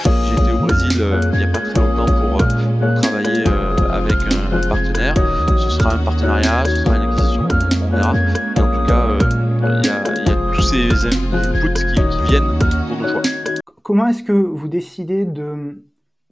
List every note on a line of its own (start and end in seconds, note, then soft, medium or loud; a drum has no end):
0.05 0.36 A#1 loud
0.05 5.12 G#3 medium
0.05 0.31 A#3 loud
0.05 3.42 A#3 medium
0.05 3.42 C#4 medium
0.05 0.31 F4 medium
0.05 0.31 G#4 medium
0.05 0.31 C#5 loud
0.05 0.65 D#6 loud
0.05 kick loud
0.05 closed hi-hat medium
0.05 crash loud
0.37 0.60 A#1 loud
0.37 0.97 A#3 medium
0.37 0.97 F4 medium
0.37 0.98 G#4 medium
0.37 0.98 C#5 medium
0.37 kick medium
0.37 closed hi-hat medium
0.58 0.69 F3 loud
0.69 1.30 F2 loud
0.69 0.88 F6 medium
0.69 kick loud
0.69 cross-stick medium
0.69 closed hi-hat medium
0.80 closed hi-hat medium
0.90 snare loud
1.11 1.63 A#3 medium
1.11 1.63 F4 medium
1.11 1.63 G#4 medium
1.11 1.64 C#5 medium
1.11 1.30 F#6 medium
1.22 closed hi-hat medium
1.33 1.53 F2 loud
1.33 1.51 G#6 medium
1.54 1.73 G#6 medium
1.54 cross-stick loud
1.54 closed hi-hat medium
1.75 2.06 A#1 loud
1.75 2.01 A#3 loud
1.75 2.01 F4 medium
1.75 2.01 G#4 medium
1.75 2.02 C#5 loud
1.75 2.36 D#6 loud
1.75 kick loud
1.75 closed hi-hat medium
2.07 2.30 A#1 loud
2.07 2.67 A#3 medium
2.07 2.67 F4 medium
2.07 2.68 G#4 medium
2.07 2.68 C#5 medium
2.07 kick medium
2.07 closed hi-hat medium
2.29 2.39 C#2 loud
2.39 3.01 A#2 loud
2.39 2.58 F6 medium
2.39 kick loud
2.39 cross-stick medium
2.39 closed hi-hat medium
2.50 closed hi-hat medium
2.81 3.16 A#3 medium
2.81 3.16 F4 medium
2.81 3.16 G#4 medium
2.81 3.17 C#5 medium
2.81 3.00 F#6 medium
3.03 3.22 G#6 medium
3.03 snare loud
3.03 closed hi-hat medium
3.24 3.41 A#3 medium
3.24 3.41 F4 medium
3.24 3.42 G#4 medium
3.24 3.42 C#5 medium
3.24 3.43 G#6 medium
3.24 cross-stick loud
3.24 closed hi-hat medium
3.35 closed hi-hat medium
3.45 3.76 F1 loud
3.45 3.71 F3 loud
3.45 5.14 C4 medium
3.45 3.71 F4 medium
3.45 5.14 F4 medium
3.45 3.72 G#4 medium
3.45 3.72 C5 loud
3.45 4.06 D#6 loud
3.45 kick loud
3.45 closed hi-hat medium
3.77 4.08 F1 loud
3.77 4.37 F3 medium
3.77 4.38 F4 medium
3.77 4.38 G#4 medium
3.77 4.38 C5 medium
3.77 kick medium
3.77 closed hi-hat medium
4.09 4.71 F1 loud
4.09 4.28 F6 medium
4.09 kick loud
4.09 cross-stick medium
4.09 closed hi-hat medium
4.20 closed hi-hat medium
4.31 snare loud
4.51 5.03 F3 medium
4.51 5.04 F4 medium
4.51 5.04 G#4 medium
4.51 5.04 C5 medium
4.51 4.71 F#6 medium
4.63 closed hi-hat medium
4.73 5.14 F1 loud
4.73 4.92 G#6 medium
4.95 5.13 G#6 medium
4.95 cross-stick loud
4.95 closed hi-hat medium
5.15 5.39 D#1 loud
5.15 5.41 D#3 loud
5.15 6.84 D#3 medium
5.15 10.23 A#3 medium
5.15 10.23 C#4 medium
5.15 5.42 D#4 loud
5.15 6.84 F#4 medium
5.15 5.42 F#4 medium
5.15 5.42 C#5 loud
5.15 5.76 D#6 loud
5.15 kick loud
5.15 closed hi-hat medium
5.37 5.47 D#2 loud
5.47 5.71 A#1 loud
5.47 6.08 D#3 medium
5.47 6.08 D#4 medium
5.47 6.08 F#4 medium
5.47 6.08 C#5 medium
5.47 kick medium
5.47 closed hi-hat medium
5.69 5.79 D#2 loud
5.80 6.82 D#2 loud
5.80 5.98 F6 medium
5.80 kick loud
5.80 cross-stick medium
5.80 closed hi-hat medium
5.90 closed hi-hat soft
6.22 6.56 D#3 medium
6.22 6.57 D#4 medium
6.22 6.57 F#4 medium
6.22 6.57 C#5 medium
6.22 6.41 F#6 medium
6.43 6.62 G#6 medium
6.43 snare loud
6.43 closed hi-hat medium
6.64 6.82 D#3 medium
6.64 6.82 D#4 medium
6.64 6.82 F#4 medium
6.64 6.82 C#5 medium
6.64 6.83 G#6 medium
6.64 cross-stick loud
6.64 closed hi-hat medium
6.75 closed hi-hat medium
6.85 7.17 A#1 loud
6.85 11.93 G#3 medium
6.85 7.12 A#3 loud
6.85 7.12 F4 medium
6.85 7.12 G#4 medium
6.85 7.12 C#5 loud
6.85 7.46 D#6 loud
6.85 kick loud
6.85 closed hi-hat soft
7.17 7.41 A#1 loud
7.17 7.78 A#3 medium
7.17 7.78 F4 medium
7.17 7.78 G#4 medium
7.17 7.79 C#5 medium
7.17 kick medium
7.17 closed hi-hat medium
7.39 7.49 F3 loud
7.50 8.11 F2 loud
7.50 7.69 F6 medium
7.50 kick loud
7.50 cross-stick medium
7.50 closed hi-hat medium
7.61 closed hi-hat medium
7.71 snare loud
7.92 8.44 A#3 medium
7.92 8.44 F4 medium
7.92 8.44 G#4 medium
7.92 8.44 C#5 medium
7.92 8.11 F#6 medium
8.03 closed hi-hat medium
8.14 8.34 F2 loud
8.14 8.32 G#6 medium
8.35 8.54 G#6 medium
8.35 cross-stick loud
8.35 closed hi-hat medium
8.56 8.87 A#1 loud
8.56 8.82 A#3 loud
8.56 8.82 F4 medium
8.56 8.82 G#4 medium
8.56 8.82 C#5 loud
8.56 9.16 D#6 loud
8.56 kick loud
8.56 closed hi-hat medium
8.88 9.11 A#1 loud
8.88 9.48 A#3 medium
8.88 9.48 F4 medium
8.88 9.49 G#4 medium
8.88 9.49 C#5 medium
8.88 kick medium
8.88 closed hi-hat medium
9.09 9.20 C#2 loud
9.20 9.81 A#2 loud
9.20 9.39 F6 medium
9.20 kick loud
9.20 cross-stick medium
9.20 closed hi-hat medium
9.31 closed hi-hat medium
9.62 9.97 A#3 medium
9.62 9.97 F4 medium
9.62 9.97 G#4 medium
9.62 9.97 C#5 medium
9.62 9.81 F#6 medium
9.84 10.03 G#6 medium
9.84 snare loud
9.84 closed hi-hat medium
10.05 10.22 A#3 medium
10.05 10.22 F4 medium
10.05 10.23 G#4 medium
10.05 10.23 C#5 medium
10.05 10.24 G#6 medium
10.05 cross-stick loud
10.05 closed hi-hat medium
10.16 closed hi-hat medium
10.26 10.57 F1 loud
10.26 10.52 F3 loud
10.26 11.95 C4 medium
10.26 10.52 F4 medium
10.26 11.95 F4 medium
10.26 10.52 G#4 medium
10.26 10.53 C5 loud
10.26 10.87 D#6 loud
10.26 kick loud
10.26 closed hi-hat medium
10.58 10.89 F1 loud
10.58 11.18 F3 medium
10.58 11.19 F4 medium
10.58 11.19 G#4 medium
10.58 11.19 C5 medium
10.58 kick medium
10.58 closed hi-hat medium
10.90 11.52 F1 loud
10.90 11.09 F6 medium
10.90 kick loud
10.90 cross-stick medium
10.90 closed hi-hat medium
11.01 closed hi-hat medium
11.12 snare loud
11.32 11.84 F3 medium
11.32 11.84 F4 medium
11.32 11.85 G#4 medium
11.32 11.85 C5 medium
11.32 11.52 F#6 medium
11.44 closed hi-hat medium
11.54 11.95 F1 loud
11.54 11.73 G#6 medium
11.75 11.94 G#6 medium
11.75 cross-stick loud
11.75 closed hi-hat medium
11.96 12.19 D#1 loud
11.96 12.22 D#3 loud
11.96 13.61 D#3 medium
11.96 13.61 A#3 medium
11.96 13.61 C#4 medium
11.96 12.22 D#4 loud
11.96 13.61 F#4 medium
11.96 12.23 F#4 medium
11.96 12.23 C#5 loud
11.96 12.57 D#6 loud
11.96 kick loud
11.96 closed hi-hat medium
12.18 12.28 D#2 loud
12.28 12.51 A#1 loud
12.28 12.88 D#3 medium
12.28 12.89 D#4 medium
12.28 12.89 F#4 medium
12.28 12.89 C#5 medium
12.28 kick medium
12.28 closed hi-hat medium
12.50 12.60 D#2 loud
12.60 12.81 D#2 loud
12.60 12.79 F6 medium
12.60 kick loud
12.60 cross-stick medium
12.60 closed hi-hat medium
12.71 closed hi-hat soft
13.02 13.37 D#3 medium
13.02 13.37 D#4 medium
13.02 13.38 F#4 medium
13.02 13.38 C#5 medium
13.02 13.22 F#6 medium
13.24 13.43 G#6 medium
13.24 snare loud
13.24 closed hi-hat medium
13.45 13.61 D#3 medium
13.45 13.61 D#4 medium
13.45 13.61 F#4 medium
13.45 13.61 C#5 medium
13.45 13.61 G#6 medium
13.45 cross-stick loud
13.45 closed hi-hat medium
13.56 closed hi-hat medium